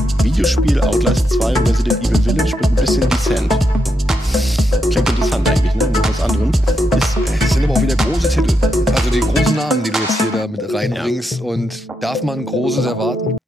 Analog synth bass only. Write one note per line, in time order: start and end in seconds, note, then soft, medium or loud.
0.00 0.35 G1 medium
0.33 0.59 C2 medium
0.58 0.65 A1 medium
0.82 0.90 A1 loud
0.92 1.02 A1 medium
1.06 1.14 A1 medium
1.41 1.51 A1 loud
1.55 1.63 A1 medium
2.04 2.20 A1 medium
2.39 2.49 B1 medium
2.77 2.85 A1 loud
2.88 2.98 A1 medium
3.02 3.09 A1 medium
3.36 3.46 A1 loud
3.50 3.58 A1 medium
3.85 4.25 G1 medium
4.24 4.50 C2 loud
4.48 4.56 A1 medium
4.72 4.80 A1 loud
4.83 4.93 A1 medium
4.97 5.04 A1 medium
5.32 5.42 A1 loud
5.46 5.53 A1 medium
5.80 6.20 G1 medium
6.19 6.45 C2 loud
6.43 6.51 A1 medium
6.68 6.75 A1 loud
6.78 6.88 A1 medium
6.92 6.99 A1 medium
7.27 7.37 A1 loud
7.41 7.48 A1 medium
7.76 8.15 G1 medium
8.14 8.40 C2 loud
8.38 8.46 A1 medium
8.63 8.70 A1 loud
8.73 8.83 A1 medium
8.87 8.95 A1 medium
9.22 9.32 A1 loud
9.36 9.43 A1 medium
10.58 10.65 A1 loud
10.68 10.78 A1 medium
10.82 10.90 A1 medium
11.17 11.27 A1 loud
11.31 11.38 A1 medium
11.66 12.06 G1 medium
12.04 12.30 C2 medium
12.29 12.36 A1 medium
12.53 12.60 A1 loud
12.63 12.73 A1 medium
12.77 12.85 A1 medium
13.12 13.22 A1 loud
13.26 13.34 A1 medium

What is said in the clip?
Videospiel, Outlast 2 und Resident Evil Village mit ein bisschen Descent. Klingt interessant eigentlich, ne? Nach was anderem. Ist, Es sind aber auch wieder große Titel. Also die großen Namen, die du jetzt hier da mit reinbringst. Und darf man Großes erwarten?